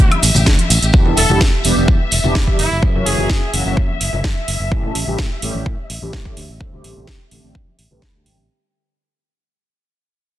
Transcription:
Already playing: trumpet section G4, string section E5
0.10 closed hi-hat, high conga, high woodblock
0.22 fingered electric bass A1, open hi-hat, tambourine, shaker
0.34 fingered electric bass A1, tambourine, low conga, shaker
0.46 fingered electric bass D2, kick, snare, closed hi-hat, tambourine, high conga, shaker
0.59 closed hi-hat, high conga
0.70 fingered electric bass A1, open hi-hat, tambourine, shaker
0.82 fingered electric bass A1, closed hi-hat, tambourine, shaker
0.93 fingered electric bass E2, analog polysynth E3 G3 B3 D4 G4, string section E5, kick, tambourine
1.05 analog polysynth E3 G3 B3 D4 A4, low conga
1.17 fingered electric bass E1, trumpet section A4, open hi-hat, tambourine
1.29 fingered electric bass E1, analog polysynth E3 G3 B3 D4 G4, tambourine, low conga
1.40 fingered electric bass E2, kick, snare, tambourine
1.64 fingered electric bass E1, analog polysynth E3 G3 B3 D4 G4, open hi-hat, tambourine
1.76 fingered electric bass E1, analog polysynth E3 G3 B3 D4 G4, tambourine, high conga
1.87 fingered electric bass E2, kick, tambourine
2.11 fingered electric bass E1, open hi-hat, tambourine
2.23 fingered electric bass E1, analog polysynth E3 G3 B3 D4 G4, tambourine, low conga
2.35 kick, snare, tambourine, high conga
2.47 kick
2.59 fingered electric bass F#1, trumpet section E4, open hi-hat, tambourine
2.71 fingered electric bass F#1, tambourine
2.82 fingered electric bass F#2, analog polysynth E3 F#3 A#3 C#4 G#4, kick
2.95 analog polysynth E3 F#3 A#3 C#4 F#4, low conga
3.06 fingered electric bass F#1, trumpet section G#4, open hi-hat, tambourine
3.17 fingered electric bass F#1, analog polysynth E3 F#3 A#3 C#4 F#4, tambourine, low conga
3.29 fingered electric bass F#2, kick, snare, tambourine
3.53 fingered electric bass F#1, analog polysynth E3 F#3 A#3 C#4 F#4, open hi-hat, tambourine
3.65 fingered electric bass F#1, analog polysynth E3 F#3 A#3 C#4 F#4, tambourine, high conga
3.77 fingered electric bass F#2, kick
3.88 high conga
4.00 fingered electric bass F#1, open hi-hat, tambourine
4.13 fingered electric bass F#1, tambourine, low conga
4.23 kick, snare, tambourine, high conga
4.47 fingered electric bass F#1, open hi-hat, tambourine
4.60 fingered electric bass F#1, tambourine
4.71 fingered electric bass A2, analog polysynth E3 G3 A3 C#4 G4, kick
4.83 analog polysynth E3 G3 A3 C#4 A4, low conga
4.95 fingered electric bass A1, open hi-hat, tambourine
5.07 fingered electric bass A1, analog polysynth E3 G3 A3 C#4 G4, tambourine, low conga
5.19 fingered electric bass A2, kick, snare
5.42 fingered electric bass A1, analog polysynth E3 G3 A3 C#4 G4, open hi-hat, tambourine
5.54 fingered electric bass A1, analog polysynth E3 G3 A3 C#4 G4, tambourine, high conga
5.66 fingered electric bass A2, kick
5.90 fingered electric bass A1, open hi-hat, tambourine
6.02 fingered electric bass A1, analog polysynth E3 G3 A3 C#4 G4, tambourine, low conga
6.13 fingered electric bass A2, kick, snare, tambourine, high conga
6.25 kick
6.37 fingered electric bass D2, open hi-hat, tambourine
6.49 fingered electric bass A1, tambourine
6.61 analog polysynth D3 G3 A3 C4 A4, kick
6.72 analog polysynth D3 G3 A3 C4 G4, low conga
6.84 fingered electric bass A1, open hi-hat, tambourine
6.96 fingered electric bass A1, analog polysynth D3 G3 A3 C4 G4, tambourine, low conga
7.07 kick, snare
7.31 fingered electric bass A1, analog polysynth D3 G3 A3 C4 G4, open hi-hat
7.43 fingered electric bass A1, analog polysynth D3 G3 A3 C4 G4, tambourine, high conga
7.55 kick
7.67 high conga
7.77 fingered electric bass A1, open hi-hat, tambourine
7.90 fingered electric bass A1, analog polysynth D3 G3 A3 C4 B4, tambourine, low conga
8.01 kick, snare, tambourine, high conga
8.14 analog polysynth D3 G3 A3 C4 G4
8.26 fingered electric bass A1, analog polysynth D3 G3 A3 C4 G4, open hi-hat
8.38 fingered electric bass A1

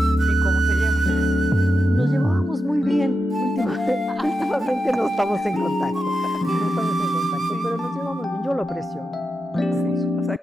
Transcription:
Already playing: 808-style bass D2, tine electric piano F#3 A3 C4 D4 A4, flute E6
0.19 flute F#6
1.06 tine electric piano F#3 A3 C4 D4 A4
1.52 808-style bass F#2
1.97 808-style bass D3
2.23 808-style bass F#2
2.83 tine electric piano G3 A#3 D4
2.89 tine electric piano F4 A4
3.32 flute A5
3.58 flute F5
3.76 flute F5
4.22 flute G5
4.60 flute A5
4.67 flute G5
5.53 tine electric piano F#3 C#4 D#4 F4 G#4, flute A#5
5.94 flute C#6
6.01 flute C6
6.41 tine electric piano F3 C4 D4
6.46 tine electric piano E3 G4, flute D6
7.79 tine electric piano A5
8.24 tine electric piano G5
8.69 tine electric piano F5
9.13 tine electric piano E5
9.54 tine electric piano F3 A#3 C4 D5
9.60 tine electric piano D4 G4

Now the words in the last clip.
bien. ¿Y cómo se llevan? Nos llevábamos muy bien. Últimamente, últimamente no estamos en contacto. No estamos en contacto, Sí. pero nos llevamos bien. Yo lo aprecio a Sí, Alfonso. o sea,